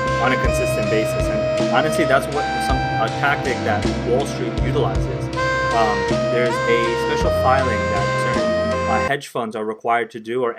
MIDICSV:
0, 0, Header, 1, 7, 480
1, 0, Start_track
1, 0, Tempo, 750939
1, 1724, Time_signature, 12, 3, 24, 8
1, 5803, End_track
2, 0, Start_track
2, 0, Title_t, "Harmonica"
2, 0, Program_c, 0, 22
2, 0, Note_on_c, 0, 72, 90
2, 273, Note_off_c, 0, 72, 0
2, 303, Note_on_c, 0, 75, 100
2, 527, Note_off_c, 0, 75, 0
2, 547, Note_on_c, 0, 75, 90
2, 769, Note_off_c, 0, 75, 0
2, 795, Note_on_c, 0, 75, 94
2, 1478, Note_off_c, 0, 75, 0
2, 1511, Note_on_c, 0, 79, 98
2, 1963, Note_off_c, 0, 79, 0
2, 3434, Note_on_c, 0, 72, 101
2, 3668, Note_on_c, 0, 70, 83
2, 3678, Note_off_c, 0, 72, 0
2, 3889, Note_off_c, 0, 70, 0
2, 3912, Note_on_c, 0, 75, 87
2, 4131, Note_off_c, 0, 75, 0
2, 4153, Note_on_c, 0, 72, 100
2, 4395, Note_on_c, 0, 70, 88
2, 4405, Note_off_c, 0, 72, 0
2, 4613, Note_off_c, 0, 70, 0
2, 4633, Note_on_c, 0, 75, 84
2, 4879, Note_on_c, 0, 72, 92
2, 4888, Note_off_c, 0, 75, 0
2, 5095, Note_off_c, 0, 72, 0
2, 5117, Note_on_c, 0, 72, 89
2, 5334, Note_off_c, 0, 72, 0
2, 5358, Note_on_c, 0, 75, 88
2, 5592, Note_on_c, 0, 72, 96
2, 5602, Note_off_c, 0, 75, 0
2, 5803, Note_off_c, 0, 72, 0
2, 5803, End_track
3, 0, Start_track
3, 0, Title_t, "Tine electric piano"
3, 0, Program_c, 1, 4
3, 41, Note_on_c, 1, 64, 58
3, 42, Note_on_c, 1, 70, 55
3, 43, Note_on_c, 1, 74, 70
3, 223, Note_off_c, 1, 64, 0
3, 223, Note_off_c, 1, 70, 0
3, 224, Note_off_c, 1, 74, 0
3, 273, Note_on_c, 1, 64, 57
3, 276, Note_on_c, 1, 70, 60
3, 277, Note_on_c, 1, 74, 65
3, 459, Note_off_c, 1, 64, 0
3, 460, Note_off_c, 1, 70, 0
3, 460, Note_off_c, 1, 74, 0
3, 521, Note_on_c, 1, 64, 58
3, 521, Note_on_c, 1, 70, 56
3, 521, Note_on_c, 1, 74, 66
3, 703, Note_off_c, 1, 64, 0
3, 703, Note_off_c, 1, 70, 0
3, 703, Note_off_c, 1, 74, 0
3, 763, Note_on_c, 1, 70, 51
3, 764, Note_on_c, 1, 64, 60
3, 764, Note_on_c, 1, 74, 66
3, 944, Note_off_c, 1, 64, 0
3, 944, Note_off_c, 1, 70, 0
3, 944, Note_off_c, 1, 74, 0
3, 999, Note_on_c, 1, 64, 61
3, 999, Note_on_c, 1, 70, 56
3, 999, Note_on_c, 1, 76, 71
3, 1181, Note_off_c, 1, 64, 0
3, 1182, Note_off_c, 1, 70, 0
3, 1182, Note_off_c, 1, 76, 0
3, 1246, Note_on_c, 1, 70, 49
3, 1247, Note_on_c, 1, 64, 60
3, 1247, Note_on_c, 1, 74, 66
3, 1425, Note_off_c, 1, 64, 0
3, 1425, Note_off_c, 1, 70, 0
3, 1426, Note_off_c, 1, 74, 0
3, 1482, Note_on_c, 1, 64, 58
3, 1482, Note_on_c, 1, 70, 50
3, 1485, Note_on_c, 1, 76, 66
3, 1663, Note_off_c, 1, 64, 0
3, 1663, Note_off_c, 1, 70, 0
3, 1664, Note_off_c, 1, 76, 0
3, 1719, Note_on_c, 1, 64, 69
3, 1722, Note_on_c, 1, 74, 72
3, 1723, Note_on_c, 1, 70, 66
3, 1902, Note_off_c, 1, 64, 0
3, 1903, Note_off_c, 1, 74, 0
3, 1904, Note_off_c, 1, 70, 0
3, 1963, Note_on_c, 1, 74, 62
3, 1964, Note_on_c, 1, 64, 53
3, 1965, Note_on_c, 1, 70, 50
3, 2143, Note_off_c, 1, 74, 0
3, 2144, Note_off_c, 1, 64, 0
3, 2145, Note_off_c, 1, 70, 0
3, 2206, Note_on_c, 1, 70, 63
3, 2207, Note_on_c, 1, 64, 70
3, 2208, Note_on_c, 1, 74, 76
3, 2385, Note_off_c, 1, 64, 0
3, 2385, Note_off_c, 1, 70, 0
3, 2386, Note_off_c, 1, 74, 0
3, 2446, Note_on_c, 1, 64, 63
3, 2447, Note_on_c, 1, 70, 58
3, 2448, Note_on_c, 1, 74, 71
3, 2625, Note_off_c, 1, 64, 0
3, 2625, Note_off_c, 1, 70, 0
3, 2626, Note_off_c, 1, 74, 0
3, 2686, Note_on_c, 1, 70, 57
3, 2687, Note_on_c, 1, 74, 64
3, 2688, Note_on_c, 1, 64, 59
3, 2865, Note_off_c, 1, 70, 0
3, 2865, Note_off_c, 1, 74, 0
3, 2866, Note_off_c, 1, 64, 0
3, 2925, Note_on_c, 1, 64, 64
3, 2925, Note_on_c, 1, 70, 60
3, 2926, Note_on_c, 1, 74, 76
3, 3104, Note_off_c, 1, 64, 0
3, 3105, Note_off_c, 1, 70, 0
3, 3105, Note_off_c, 1, 74, 0
3, 3170, Note_on_c, 1, 64, 67
3, 3171, Note_on_c, 1, 74, 69
3, 3172, Note_on_c, 1, 70, 64
3, 3347, Note_off_c, 1, 64, 0
3, 3348, Note_off_c, 1, 70, 0
3, 3348, Note_off_c, 1, 74, 0
3, 3405, Note_on_c, 1, 74, 54
3, 3406, Note_on_c, 1, 64, 58
3, 3408, Note_on_c, 1, 70, 53
3, 3585, Note_off_c, 1, 64, 0
3, 3585, Note_off_c, 1, 74, 0
3, 3586, Note_off_c, 1, 70, 0
3, 3649, Note_on_c, 1, 64, 54
3, 3652, Note_on_c, 1, 70, 54
3, 3653, Note_on_c, 1, 74, 60
3, 3827, Note_off_c, 1, 64, 0
3, 3828, Note_off_c, 1, 70, 0
3, 3829, Note_off_c, 1, 74, 0
3, 3886, Note_on_c, 1, 64, 56
3, 3886, Note_on_c, 1, 74, 62
3, 4065, Note_off_c, 1, 64, 0
3, 4065, Note_off_c, 1, 74, 0
3, 4122, Note_on_c, 1, 64, 57
3, 4122, Note_on_c, 1, 70, 48
3, 4124, Note_on_c, 1, 76, 62
3, 4303, Note_off_c, 1, 64, 0
3, 4303, Note_off_c, 1, 70, 0
3, 4304, Note_off_c, 1, 76, 0
3, 4364, Note_on_c, 1, 64, 59
3, 4366, Note_on_c, 1, 70, 53
3, 4366, Note_on_c, 1, 72, 61
3, 4544, Note_off_c, 1, 64, 0
3, 4545, Note_off_c, 1, 70, 0
3, 4545, Note_off_c, 1, 72, 0
3, 4604, Note_on_c, 1, 67, 70
3, 4605, Note_on_c, 1, 75, 74
3, 4606, Note_on_c, 1, 69, 66
3, 4784, Note_off_c, 1, 67, 0
3, 4785, Note_off_c, 1, 69, 0
3, 4785, Note_off_c, 1, 75, 0
3, 4853, Note_on_c, 1, 69, 51
3, 4853, Note_on_c, 1, 75, 56
3, 4854, Note_on_c, 1, 67, 53
3, 5029, Note_off_c, 1, 67, 0
3, 5029, Note_off_c, 1, 69, 0
3, 5029, Note_off_c, 1, 75, 0
3, 5092, Note_on_c, 1, 67, 62
3, 5092, Note_on_c, 1, 69, 54
3, 5094, Note_on_c, 1, 75, 63
3, 5268, Note_off_c, 1, 67, 0
3, 5268, Note_off_c, 1, 69, 0
3, 5269, Note_off_c, 1, 75, 0
3, 5330, Note_on_c, 1, 67, 50
3, 5332, Note_on_c, 1, 75, 58
3, 5333, Note_on_c, 1, 69, 50
3, 5508, Note_off_c, 1, 67, 0
3, 5509, Note_off_c, 1, 69, 0
3, 5509, Note_off_c, 1, 75, 0
3, 5575, Note_on_c, 1, 69, 49
3, 5575, Note_on_c, 1, 75, 64
3, 5576, Note_on_c, 1, 67, 52
3, 5750, Note_off_c, 1, 67, 0
3, 5750, Note_off_c, 1, 69, 0
3, 5750, Note_off_c, 1, 75, 0
3, 5803, End_track
4, 0, Start_track
4, 0, Title_t, "Tonewheel organ"
4, 0, Program_c, 2, 16
4, 0, Note_on_c, 2, 50, 69
4, 0, Note_on_c, 2, 60, 72
4, 0, Note_on_c, 2, 64, 70
4, 0, Note_on_c, 2, 70, 74
4, 1693, Note_off_c, 2, 70, 0
4, 1694, Note_off_c, 2, 64, 0
4, 1695, Note_off_c, 2, 60, 0
4, 1696, Note_off_c, 2, 50, 0
4, 1721, Note_on_c, 2, 60, 74
4, 1722, Note_on_c, 2, 50, 71
4, 1723, Note_on_c, 2, 64, 69
4, 1723, Note_on_c, 2, 70, 67
4, 4577, Note_off_c, 2, 60, 0
4, 4578, Note_off_c, 2, 50, 0
4, 4578, Note_off_c, 2, 70, 0
4, 4579, Note_off_c, 2, 64, 0
4, 4597, Note_on_c, 2, 57, 63
4, 4597, Note_on_c, 2, 67, 65
4, 4599, Note_on_c, 2, 63, 74
4, 4600, Note_on_c, 2, 65, 72
4, 5803, Note_off_c, 2, 57, 0
4, 5803, Note_off_c, 2, 63, 0
4, 5803, Note_off_c, 2, 65, 0
4, 5803, Note_off_c, 2, 67, 0
4, 5803, End_track
5, 0, Start_track
5, 0, Title_t, "Saxophone section"
5, 0, Program_c, 3, 65
5, 0, Note_on_c, 3, 58, 78
5, 0, Note_on_c, 3, 60, 70
5, 0, Note_on_c, 3, 64, 81
5, 4493, Note_off_c, 3, 58, 0
5, 4493, Note_off_c, 3, 60, 0
5, 4493, Note_off_c, 3, 64, 0
5, 4601, Note_on_c, 3, 63, 71
5, 4604, Note_on_c, 3, 67, 90
5, 4606, Note_on_c, 3, 57, 73
5, 5803, Note_off_c, 3, 57, 0
5, 5803, Note_off_c, 3, 63, 0
5, 5803, Note_off_c, 3, 67, 0
5, 5803, End_track
6, 0, Start_track
6, 0, Title_t, "Upright bass"
6, 0, Program_c, 4, 32
6, 37, Note_on_c, 4, 36, 98
6, 261, Note_off_c, 4, 36, 0
6, 282, Note_on_c, 4, 36, 105
6, 977, Note_off_c, 4, 36, 0
6, 997, Note_on_c, 4, 36, 76
6, 1695, Note_off_c, 4, 36, 0
6, 1721, Note_on_c, 4, 36, 90
6, 2177, Note_off_c, 4, 36, 0
6, 2201, Note_on_c, 4, 43, 106
6, 2423, Note_off_c, 4, 43, 0
6, 2442, Note_on_c, 4, 36, 98
6, 2897, Note_off_c, 4, 36, 0
6, 2924, Note_on_c, 4, 36, 106
6, 3145, Note_off_c, 4, 36, 0
6, 3165, Note_on_c, 4, 36, 92
6, 3859, Note_off_c, 4, 36, 0
6, 3880, Note_on_c, 4, 36, 82
6, 4577, Note_off_c, 4, 36, 0
6, 4606, Note_on_c, 4, 41, 98
6, 5060, Note_off_c, 4, 41, 0
6, 5083, Note_on_c, 4, 36, 102
6, 5305, Note_off_c, 4, 36, 0
6, 5322, Note_on_c, 4, 41, 105
6, 5778, Note_off_c, 4, 41, 0
6, 5803, End_track
7, 0, Start_track
7, 0, Title_t, "Drums"
7, 47, Note_on_c, 9, 51, 63
7, 111, Note_off_c, 9, 51, 0
7, 284, Note_on_c, 9, 36, 97
7, 284, Note_on_c, 9, 51, 73
7, 348, Note_off_c, 9, 36, 0
7, 348, Note_off_c, 9, 51, 0
7, 527, Note_on_c, 9, 51, 53
7, 591, Note_off_c, 9, 51, 0
7, 765, Note_on_c, 9, 36, 86
7, 768, Note_on_c, 9, 51, 63
7, 784, Note_on_c, 9, 38, 35
7, 829, Note_off_c, 9, 36, 0
7, 832, Note_off_c, 9, 51, 0
7, 848, Note_off_c, 9, 38, 0
7, 1006, Note_on_c, 9, 51, 88
7, 1022, Note_on_c, 9, 38, 102
7, 1070, Note_off_c, 9, 51, 0
7, 1086, Note_off_c, 9, 38, 0
7, 1245, Note_on_c, 9, 51, 60
7, 1309, Note_off_c, 9, 51, 0
7, 1482, Note_on_c, 9, 51, 61
7, 1546, Note_off_c, 9, 51, 0
7, 1721, Note_on_c, 9, 51, 76
7, 1723, Note_on_c, 9, 36, 99
7, 1785, Note_off_c, 9, 51, 0
7, 1787, Note_off_c, 9, 36, 0
7, 1965, Note_on_c, 9, 51, 66
7, 2029, Note_off_c, 9, 51, 0
7, 2204, Note_on_c, 9, 51, 65
7, 2220, Note_on_c, 9, 38, 31
7, 2268, Note_off_c, 9, 51, 0
7, 2284, Note_off_c, 9, 38, 0
7, 2443, Note_on_c, 9, 51, 87
7, 2459, Note_on_c, 9, 38, 112
7, 2507, Note_off_c, 9, 51, 0
7, 2523, Note_off_c, 9, 38, 0
7, 2684, Note_on_c, 9, 51, 65
7, 2748, Note_off_c, 9, 51, 0
7, 2925, Note_on_c, 9, 36, 88
7, 2925, Note_on_c, 9, 51, 67
7, 2989, Note_off_c, 9, 36, 0
7, 2989, Note_off_c, 9, 51, 0
7, 3164, Note_on_c, 9, 51, 77
7, 3166, Note_on_c, 9, 36, 111
7, 3228, Note_off_c, 9, 51, 0
7, 3230, Note_off_c, 9, 36, 0
7, 3406, Note_on_c, 9, 51, 66
7, 3470, Note_off_c, 9, 51, 0
7, 3647, Note_on_c, 9, 51, 70
7, 3711, Note_off_c, 9, 51, 0
7, 3887, Note_on_c, 9, 51, 75
7, 3903, Note_on_c, 9, 38, 105
7, 3950, Note_off_c, 9, 51, 0
7, 3966, Note_off_c, 9, 38, 0
7, 4127, Note_on_c, 9, 51, 64
7, 4191, Note_off_c, 9, 51, 0
7, 4368, Note_on_c, 9, 51, 51
7, 4432, Note_off_c, 9, 51, 0
7, 4608, Note_on_c, 9, 51, 77
7, 4609, Note_on_c, 9, 36, 107
7, 4672, Note_off_c, 9, 51, 0
7, 4673, Note_off_c, 9, 36, 0
7, 4848, Note_on_c, 9, 51, 63
7, 4912, Note_off_c, 9, 51, 0
7, 5089, Note_on_c, 9, 51, 57
7, 5153, Note_off_c, 9, 51, 0
7, 5327, Note_on_c, 9, 51, 72
7, 5343, Note_on_c, 9, 38, 109
7, 5391, Note_off_c, 9, 51, 0
7, 5407, Note_off_c, 9, 38, 0
7, 5568, Note_on_c, 9, 51, 59
7, 5632, Note_off_c, 9, 51, 0
7, 5803, End_track
0, 0, End_of_file